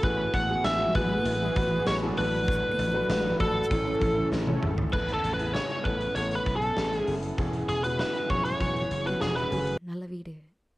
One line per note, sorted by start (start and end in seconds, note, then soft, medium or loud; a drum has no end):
0.00 0.25 A1 loud
0.00 0.91 A2 medium
0.00 2.15 E3 medium
0.00 2.15 G#3 medium
0.00 0.38 B3 medium
0.00 2.15 B3 medium
0.00 0.38 E4 medium
0.00 3.66 F#4 medium
0.00 0.39 F#4 medium
0.00 0.35 B4 loud
0.00 kick loud
0.00 closed hi-hat medium
0.04 0.39 G#4 medium
0.34 0.56 A1 loud
0.34 0.62 F#5 loud
0.34 kick medium
0.34 closed hi-hat medium
0.49 0.84 B3 medium
0.49 0.84 E4 medium
0.49 0.85 F#4 medium
0.49 0.85 G#4 medium
0.64 0.86 A1 loud
0.64 0.93 E5 loud
0.64 snare loud
0.64 closed hi-hat loud
0.64 tambourine medium
0.95 1.17 A1 loud
0.95 1.42 B3 medium
0.95 1.42 E4 medium
0.95 1.42 F#4 medium
0.95 1.42 G#4 medium
0.95 1.90 B4 medium
0.95 kick loud
0.95 closed hi-hat medium
1.25 1.47 A1 loud
1.25 closed hi-hat loud
1.41 1.54 E3 loud
1.41 1.54 B3 loud
1.41 1.54 G#4 loud
1.56 1.78 A1 medium
1.56 1.92 B3 medium
1.56 1.92 E4 medium
1.56 1.92 F#4 medium
1.56 1.92 B4 medium
1.56 kick medium
1.56 closed hi-hat medium
1.72 1.85 E3 medium
1.72 1.85 B3 medium
1.72 1.85 G#4 loud
1.87 2.09 A1 loud
1.87 1.95 C#5 medium
1.87 snare loud
1.87 closed hi-hat medium
1.87 tambourine medium
2.02 2.28 F#3 medium
2.02 2.17 B3 medium
2.02 2.28 D4 loud
2.02 2.18 E4 medium
2.02 2.17 F#4 medium
2.02 2.18 G#4 medium
2.02 2.28 A4 loud
2.17 2.62 A1 loud
2.17 3.06 A2 medium
2.17 3.69 D3 medium
2.17 3.69 F#3 medium
2.17 4.91 A3 medium
2.17 2.79 A3 medium
2.17 2.79 D4 medium
2.17 2.79 F#4 medium
2.17 2.80 A4 medium
2.17 3.36 B4 medium
2.17 open hi-hat medium
2.48 kick loud
2.48 closed hi-hat medium
2.79 3.01 A1 loud
2.79 closed hi-hat medium
2.94 3.29 A3 medium
2.94 3.29 D4 medium
2.94 3.30 F#4 medium
2.94 3.30 B4 loud
3.09 3.31 A1 loud
3.09 snare loud
3.09 closed hi-hat loud
3.09 tambourine medium
3.40 3.62 A1 medium
3.40 3.69 A3 medium
3.40 3.71 D4 medium
3.40 3.71 F#4 medium
3.40 4.28 A4 medium
3.40 3.71 B4 medium
3.40 kick loud
3.40 closed hi-hat medium
3.70 3.93 A1 loud
3.70 4.59 A2 medium
3.70 4.92 C#3 medium
3.70 4.92 E3 medium
3.70 3.95 A3 medium
3.70 3.95 C#4 medium
3.70 4.92 E4 medium
3.70 3.95 E4 medium
3.70 3.96 A4 medium
3.70 kick loud
3.70 closed hi-hat loud
3.86 3.99 E3 loud
3.86 3.99 C#4 loud
3.86 3.99 A4 loud
4.01 4.23 A1 loud
4.01 4.36 A3 medium
4.01 4.36 C#4 medium
4.01 4.36 E4 medium
4.01 4.37 A4 medium
4.01 kick medium
4.01 closed hi-hat medium
4.17 4.30 E3 loud
4.17 4.30 C#4 medium
4.17 4.30 A4 loud
4.32 4.54 A1 loud
4.32 snare medium
4.47 4.73 E3 loud
4.47 4.82 A3 medium
4.47 4.82 C#4 medium
4.47 4.73 C#4 loud
4.47 4.83 E4 medium
4.47 4.73 A4 loud
4.47 4.83 A4 medium
4.47 high tom medium
4.63 4.85 G#1 medium
4.63 mid tom medium
4.78 floor tom medium
4.93 5.15 A1 medium
4.93 5.81 A2 medium
4.93 7.36 C#3 medium
4.93 7.36 A3 medium
4.93 5.28 B3 medium
4.93 7.36 B3 medium
4.93 5.28 C#4 medium
4.93 5.28 E4 medium
4.93 9.49 E4 medium
4.93 5.29 A4 medium
4.93 5.13 B4 medium
4.93 kick loud
4.93 crash medium
5.09 closed hi-hat medium
5.14 5.33 A4 medium
5.24 5.57 A1 medium
5.24 closed hi-hat medium
5.34 5.53 B4 medium
5.39 5.74 B3 medium
5.39 5.74 C#4 medium
5.39 5.74 E4 medium
5.39 5.75 G#4 medium
5.39 closed hi-hat medium
5.54 5.86 C#5 loud
5.54 snare loud
5.70 closed hi-hat soft
5.84 6.07 A1 loud
5.84 6.08 B3 medium
5.84 6.09 C#4 medium
5.84 6.09 E4 medium
5.84 6.09 A4 medium
5.84 6.16 B4 medium
5.84 kick medium
5.84 closed hi-hat medium
6.01 closed hi-hat soft
6.15 6.38 A1 loud
6.15 6.50 B3 medium
6.15 6.51 C#4 medium
6.15 6.51 E4 medium
6.15 6.51 A4 medium
6.15 6.34 C#5 loud
6.15 closed hi-hat medium
6.31 closed hi-hat soft
6.35 6.56 B4 medium
6.46 6.68 B1 medium
6.46 kick medium
6.46 closed hi-hat medium
6.56 6.97 A4 medium
6.62 6.97 B3 medium
6.62 6.97 C#4 medium
6.62 6.97 E4 medium
6.62 6.97 G#5 medium
6.62 closed hi-hat soft
6.77 6.99 A1 loud
6.77 snare loud
6.92 closed hi-hat soft
6.97 7.13 G#4 medium
7.07 7.30 F#1 medium
7.07 7.30 B3 medium
7.07 7.31 C#4 medium
7.07 7.31 E4 medium
7.07 7.31 A4 medium
7.07 open hi-hat medium
7.23 closed hi-hat medium
7.37 7.60 E1 loud
7.37 9.78 C#3 medium
7.37 8.26 E3 medium
7.37 7.73 B3 medium
7.37 9.50 B3 medium
7.37 7.73 C#4 medium
7.37 7.73 E4 medium
7.37 9.78 G#4 medium
7.37 7.73 G#4 loud
7.37 kick loud
7.37 closed hi-hat medium
7.53 closed hi-hat soft
7.69 8.02 E1 medium
7.69 7.83 G#4 medium
7.69 closed hi-hat medium
7.83 8.19 B3 medium
7.83 8.19 C#4 medium
7.83 8.19 E4 medium
7.83 8.19 F#4 medium
7.83 7.98 B4 medium
7.83 closed hi-hat medium
7.99 8.31 B4 medium
7.99 snare loud
8.15 closed hi-hat soft
8.29 8.52 E1 medium
8.29 8.53 B3 medium
8.29 8.53 C#4 medium
8.29 8.53 E4 medium
8.29 8.53 G#4 medium
8.29 8.43 C#5 medium
8.29 kick medium
8.29 closed hi-hat medium
8.45 9.08 C#5 loud
8.45 closed hi-hat soft
8.60 8.82 E1 medium
8.60 8.95 B3 medium
8.60 8.95 C#4 medium
8.60 8.96 E4 medium
8.60 8.96 G#4 medium
8.60 kick medium
8.60 closed hi-hat medium
8.76 closed hi-hat soft
8.90 9.13 F#1 medium
8.90 closed hi-hat medium
9.05 9.41 B3 medium
9.05 9.41 C#4 medium
9.05 9.41 E4 medium
9.05 9.42 F#4 medium
9.05 9.21 B4 medium
9.05 closed hi-hat soft
9.21 9.43 E1 loud
9.21 9.36 G#4 medium
9.21 snare loud
9.36 9.78 B4 medium
9.36 closed hi-hat soft
9.51 9.78 F#1 medium
9.51 9.78 A3 medium
9.51 9.78 C#4 medium
9.51 9.78 F#4 medium
9.51 9.78 G#4 medium
9.51 open hi-hat medium
9.67 closed hi-hat medium